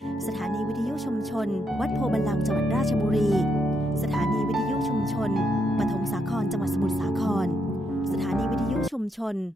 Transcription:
grand piano
Already playing: F#2 A3 C#4 A5 B5
0.02 C#3
0.23 A3
0.42 C#3 G#5
0.65 A3
0.86 C#4
1.07 A3
1.28 C#3
1.49 A3
1.67 D2 F#5
1.91 D3
2.08 F#3 C#5
2.32 D3
2.50 D5
2.55 A2
2.73 D3
2.93 A2
3.13 D3
3.32 F#3 F#5
3.54 D3
3.74 A2
3.94 D3
4.13 C#2 B5
4.35 C#3
4.54 A3 A5
4.76 C#3
4.97 A2
5.18 C#3
5.36 A2 G#5
5.58 C#3
5.78 C#2 G#5
5.99 C#3
6.19 F3
6.40 C#3
6.61 F#2
6.82 F#3
7.03 A3
7.25 F#3
7.46 C#3
7.68 F#3
7.89 C#3
8.10 F#3
8.32 C2 G5
8.53 C3
8.75 E3 C5

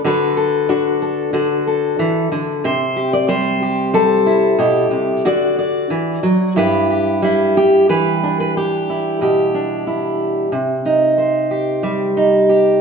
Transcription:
steel-string acoustic guitar
0.04 D3 F#4 A4 B4
0.37 A4
0.69 D4 F#4
1.02 A4
1.33 D3 F#4
1.67 A4
1.99 E3
2.32 D3
2.64 C3 C5
2.96 G4
3.13 D5
3.28 G3 C5
3.62 G4
3.94 G3 A4
4.26 E4
4.59 B2 G4
4.91 C3
5.25 D3 F#4 D5
5.59 D5
5.90 E3
6.23 F#3
6.56 G2 E4 G4 B4
6.90 G4
7.22 G3 E4
7.57 G4
7.89 E3 B4
8.23 D4
8.40 B4
8.57 G4
8.90 E4
9.21 B2 G4
9.55 D4
9.87 E4
10.52 C3
10.85 D#4
11.18 C5
11.51 G4
11.83 G3
12.17 D#4
12.49 G4

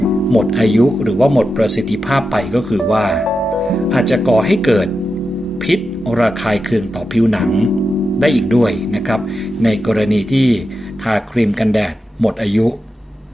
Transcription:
tine electric piano
0.00 G3 B3 D4 E4
0.05 F#4
2.80 D5
3.07 E5
3.26 C#5 A5
3.53 B4
3.70 F#3 A3 C#4 E4
3.74 F#4
7.39 F#3 B3 D4 E4
7.44 G3 F#4

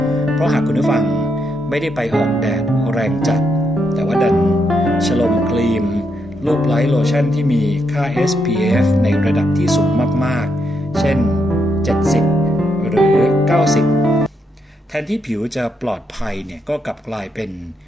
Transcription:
hollow-body jazz guitar
Already playing: D3 C4
0.28 D4
0.46 A3
0.84 E4
2.12 A#2 G#3 C#4 G#4
2.68 C3
3.07 C#3
3.22 D#3 C#4 F4
3.77 G3
4.15 G4
4.30 F2
4.70 F4
4.85 F3 D4
5.24 E4
5.37 C#4
5.42 D4
6.47 D3 C4 F#4
7.03 A#3
8.16 F3 F#4
8.55 F#3
8.71 G2 C4
9.12 D4
9.27 D3
9.68 E4
10.95 E2 G3 D4 G4
11.50 E3
11.89 G3 D4 G4
12.05 D#3 C#4 F4
12.59 F3
12.97 D#3 G4
13.14 D3 C4
13.51 F4
13.66 A3 D4
14.04 E4
14.21 D4

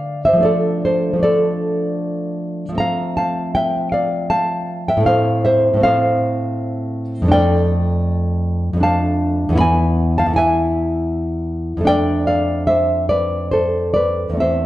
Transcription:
nylon-string guitar
Already playing: D3 A3 D4 D5 F5
0.25 C5 E5
0.33 F3 A3
0.40 D4 D5
0.45 A4
0.85 A4 C5
1.13 F3 A3
1.19 D4 D5
1.24 A4
2.69 F3 A3
2.75 C4 A#5
2.80 F5
3.17 F5 A5
3.55 E5 G5
3.92 D5 F5
4.30 F5 A5
4.88 E5 G5
4.97 A2 A3
5.03 C4 F5
5.07 C5
5.45 C5 E5
5.74 A2 A3
5.80 C4 F5
5.85 C5
7.22 F2 A3
7.28 D4 G5
7.33 D5
8.73 F2 A3
8.80 D4 F5 A5
9.49 E2 B3
9.55 E4 B5
9.61 G#5
10.18 F5 A5
10.26 E2 B3
10.33 E4 G#5
10.38 E5
11.77 F2 A3
11.85 D4 D5 G5
12.27 D5 F5
12.67 C5 E5
13.09 B4 D5
13.51 A4 C5
13.94 B4 D5
14.30 E2 A3
14.37 C4 E5
14.42 C5

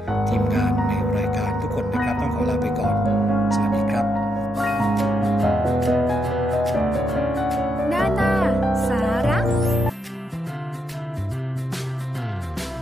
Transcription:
grand piano
Already playing: G#3 G#4 A#4 D#5 G#5 G6 A#6 D#7
0.08 G#1 F#5
0.32 D#2 B4
0.55 B3 F#5
0.78 A#5
1.01 B4
1.23 F#5
1.46 A#5
1.70 B4
1.93 B3 F#5 B5 F#6
1.99 A#6 D#7
2.17 D#2 A#5
2.40 B3 B4
2.62 D#2 F#5
2.83 G#1 F5
3.05 G#2 C#5
3.29 C#4 F5
3.51 A#5
3.72 C#5
3.95 F5
4.15 A#5
4.36 C#5
4.57 C#4 F5 C#6 F6
4.64 A#6 D#7
4.79 G#2 A#5
5.00 C#4 C#5
5.22 G#2 F5
5.43 E2 D#5
5.65 B2 B4
5.87 B3 D#5
6.09 G#5
6.31 B4
6.53 D#5
6.74 D2 D5
6.95 A2 C#5
7.16 C#4 D5
7.37 F#5
7.57 C#5
7.79 D5
7.98 C2 E5
8.20 G2 B4
8.42 C4 E5
8.63 G5
8.83 B4
9.02 E5
9.23 A#1 D5
9.44 F2 A#4
9.66 D5
9.86 A5

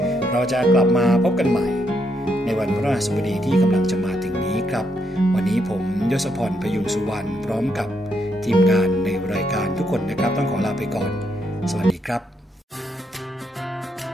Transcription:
nylon-string guitar
Already playing: C#3 F#4 A#4 D#5
0.02 A#3
0.22 B2 C#5
0.63 F#3 A#4
0.85 B3
1.04 F#3
1.26 B3
1.45 G#4
1.67 F#4
1.87 C#3 G#3 C#4 F4
2.27 G#3 G#4
2.49 C#4
2.68 G#2 G#4
3.10 D#3
3.30 F3
3.50 F#3 A#4
3.72 F#4
3.92 C#4
4.13 F#4
4.33 C#3 C#5
4.54 F#4
4.75 F#4
4.96 F#4
5.16 F#3
5.38 F#4
5.57 C#4
5.79 F#4
6.00 C#3
6.42 F3
6.64 D#3
6.84 C#3 G#3 D#4 G#4
7.06 G#4
7.26 G#3
7.48 D#4
7.68 G#2
7.90 D#4
8.11 G#4
8.32 D#4
8.51 F#3 A#4
8.73 F#4
8.92 C#4
9.14 F#4
9.34 C#3 C#5
9.56 F#4
9.76 F3
9.97 D#3
10.18 C#3 G#3 B3 F4 C#5
10.38 F4
10.59 G#3
11.00 G#2 B4
11.21 B3
11.42 D#3
11.62 F3
11.83 F#3 A#4

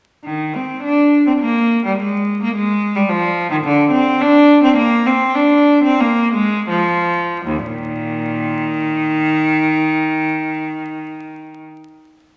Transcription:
cello
0.24 D#3
0.55 C4
0.83 D4
1.27 C4
1.40 A#3
1.85 G3
1.98 G#3
2.42 A#3
2.55 G#3
2.96 G3
3.09 F3
3.50 D#3
3.64 D3
3.91 C4
4.21 D4
4.63 C4
4.76 A#3
5.06 C4
5.35 D4
5.84 C4
6.00 A#3
6.34 G#3
6.69 F3
7.46 D#2
7.66 A#2 D#3

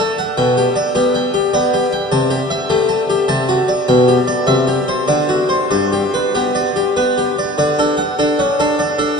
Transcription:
harpsichord
Already playing: A3
0.00 A4
0.18 F#5
0.37 B2 G5
0.57 G4
0.76 D5
0.95 B3 G4
1.15 G5
1.34 G4
1.53 B3 D5
1.74 G4
1.93 G5
2.12 C3 A5
2.30 G4
2.50 E5
2.70 A3 G4
2.89 A5
3.10 G4
3.28 C3 A5
3.49 F#4
3.68 D5
3.88 B2 G5
4.08 G4
4.28 D5
4.47 C3 E5
4.67 G4
4.88 C5
5.08 D3 D5
5.29 F#4
5.49 C5
5.71 G2 D5
5.92 G4
6.14 B4
6.35 B3 G4
6.55 D5
6.76 G4
6.96 B3 B4
7.18 G4
7.39 D5
7.58 D3 D5
7.79 D4 A4
7.97 F#5
8.19 D4 A4
8.39 C#4 F#5
8.60 D4 A4
8.79 D5
8.98 D4 A4

